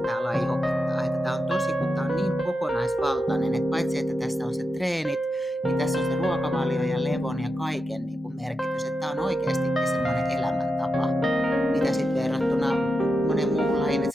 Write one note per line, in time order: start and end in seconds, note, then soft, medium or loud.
0.04 0.35 C5 medium
0.33 1.18 C#3 medium
0.33 1.18 F3 soft
0.33 1.18 C4 medium
0.33 0.64 C#5 medium
0.63 1.18 D#5 medium
1.51 2.12 C#5 medium
1.80 2.36 D3 soft
1.80 2.37 F3 soft
1.80 2.37 B3 medium
2.10 2.37 B4 medium
2.39 2.70 C5 medium
2.69 2.96 A#4 medium
2.98 3.53 G4 medium
3.27 4.12 D#3 medium
3.27 4.12 G3 soft
3.27 4.12 C4 medium
5.05 5.66 C5 medium
5.63 6.48 C#3 medium
5.63 6.48 F3 soft
5.63 6.49 C4 medium
5.63 5.95 A#4 medium
5.94 6.24 C5 loud
6.23 6.50 C#5 loud
6.51 6.92 D3 soft
6.51 6.92 F3 medium
6.51 6.93 B3 medium
6.51 7.08 B4 medium
7.10 9.42 D#3 soft
7.10 9.42 G3 soft
7.10 9.43 C4 medium
8.59 9.14 C5 medium
9.18 9.48 A#4 medium
9.46 10.31 C#3 soft
9.46 10.31 F3 soft
9.46 10.31 C4 medium
9.46 9.77 C5 medium
9.76 10.04 D#5 loud
10.05 10.60 F5 loud
10.93 11.20 C#3 soft
10.93 11.20 F3 soft
10.93 11.21 C4 medium
10.93 11.24 C#5 medium
11.22 11.63 D#3 medium
11.22 11.64 G3 soft
11.22 11.51 A#3 medium
11.22 11.64 C4 medium
11.22 11.43 A#4 medium
11.22 11.42 D#5 loud
11.44 11.71 A#4 medium
11.52 11.81 C#4 medium
11.52 11.83 C#5 medium
11.81 12.66 D#3 soft
11.81 12.66 G3 soft
11.81 12.37 C4 medium
11.81 12.42 C5 medium
12.41 12.69 A#3 medium
12.41 12.68 A#4 medium
12.70 12.99 A#3 medium
12.70 12.98 A#4 medium
13.00 13.14 G3 medium
13.00 13.13 G4 medium
13.30 13.58 G#3 medium
13.30 13.57 G#4 medium
13.58 13.87 A#3 medium
13.58 13.86 A#4 medium
13.88 14.11 C#4 medium
13.88 14.11 C#5 medium